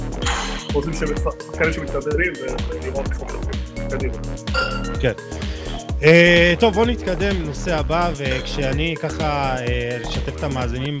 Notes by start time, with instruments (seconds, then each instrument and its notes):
Already playing: analog synth pad A#3 D#4 A#4, ambient pad D#4 A#4 C#5
0.12 wobble bass F#1, cabasa
0.22 wobble bass D#1, kick, closed hi-hat, cabasa
0.35 closed hi-hat, cabasa
0.46 open hi-hat
0.59 closed hi-hat, cabasa
0.69 kick, snare, closed hi-hat, cabasa
0.83 wobble bass D#1, cross-stick, open hi-hat, cabasa
0.93 open hi-hat
1.06 marimba A#4, closed hi-hat, cabasa
1.17 marimba A#4, kick, closed hi-hat, cabasa
1.30 cabasa
1.40 cross-stick, open hi-hat
1.53 wobble bass D#2, closed hi-hat, cabasa
1.64 marimba C#5, kick, snare, closed hi-hat, cabasa
1.77 marimba C#5, cabasa
1.87 wobble bass D#1, open hi-hat
2.01 cabasa
2.11 kick, closed hi-hat, cabasa
2.24 closed hi-hat, cabasa
2.35 marimba A#4, open hi-hat
2.48 wobble bass D#1, closed hi-hat, cabasa
2.58 kick, snare, closed hi-hat, cabasa
2.72 wobble bass D#2, cross-stick, open hi-hat, cabasa
2.82 open hi-hat
2.95 wobble bass D#1, closed hi-hat, cabasa
3.06 kick, closed hi-hat, cabasa
3.19 wobble bass F#1, closed hi-hat, cabasa
3.29 cross-stick, open hi-hat
3.43 kick, closed hi-hat, cabasa
3.53 kick, snare, closed hi-hat, cabasa
3.66 closed hi-hat, cabasa
3.76 wobble bass D#1, marimba C#5, open hi-hat
3.90 closed hi-hat, cabasa
4.00 wobble bass D#1, analog synth pad C#5, kick, closed hi-hat, cabasa
4.13 closed hi-hat, cabasa
4.24 open hi-hat
4.37 closed hi-hat, cabasa
4.47 kick, snare, closed hi-hat, cabasa
4.61 wobble bass D#1, cross-stick, open hi-hat, cabasa
4.71 open hi-hat
4.84 marimba A#4, closed hi-hat, cabasa
4.95 marimba A#4, kick, closed hi-hat, cabasa
5.08 cabasa
5.18 marimba G#4, cross-stick, open hi-hat
5.32 wobble bass D#2, closed hi-hat, cabasa
5.42 kick, snare, closed hi-hat, cabasa
5.56 cabasa
5.65 wobble bass D#1, open hi-hat
5.79 cabasa
5.89 kick, closed hi-hat, cabasa
6.02 closed hi-hat, cabasa
6.13 open hi-hat
6.26 wobble bass D#1, closed hi-hat, cabasa
6.36 kick, snare, closed hi-hat, cabasa
6.50 wobble bass D#2, cross-stick, open hi-hat, cabasa
6.60 open hi-hat
6.73 wobble bass D#2, marimba G#4, closed hi-hat, cabasa
6.84 kick, closed hi-hat, cabasa
6.97 cabasa
7.07 wobble bass D#1, cross-stick, open hi-hat
7.20 kick, closed hi-hat, cabasa
7.31 kick, snare, closed hi-hat, cabasa
7.44 wobble bass D#2, cabasa
7.54 wobble bass D#1, open hi-hat
7.68 wobble bass F#1, cabasa
7.78 wobble bass D#1, kick, closed hi-hat, cabasa
7.91 closed hi-hat, cabasa
8.02 open hi-hat
8.15 closed hi-hat, cabasa
8.25 kick, snare, closed hi-hat, cabasa
8.39 wobble bass D#1, cross-stick, open hi-hat, cabasa
8.49 open hi-hat
8.62 marimba A#4, closed hi-hat, cabasa
8.73 marimba A#4, kick, closed hi-hat, cabasa
8.86 cabasa
8.96 cross-stick, open hi-hat
9.09 wobble bass D#2, closed hi-hat, cabasa
9.20 marimba C#5, kick, snare, closed hi-hat, cabasa
9.33 marimba C#5, cabasa
9.43 wobble bass D#1, open hi-hat
9.57 cabasa
9.67 kick, closed hi-hat, cabasa
9.80 closed hi-hat, cabasa
9.91 marimba A#4, open hi-hat
10.04 wobble bass D#1, closed hi-hat, cabasa
10.14 kick, snare, closed hi-hat, cabasa
10.28 wobble bass D#2, cross-stick, open hi-hat, cabasa
10.38 open hi-hat
10.51 wobble bass D#2, closed hi-hat, cabasa
10.62 kick, closed hi-hat, cabasa
10.75 cabasa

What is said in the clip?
החוזים, שחקנים שמתנדבים, ולראות איך ממשיכים קדימה. כן. Uh, טוב, בואו נתקדם, נושא הבא, וכשאני ככה uh, לשתף את המאזינים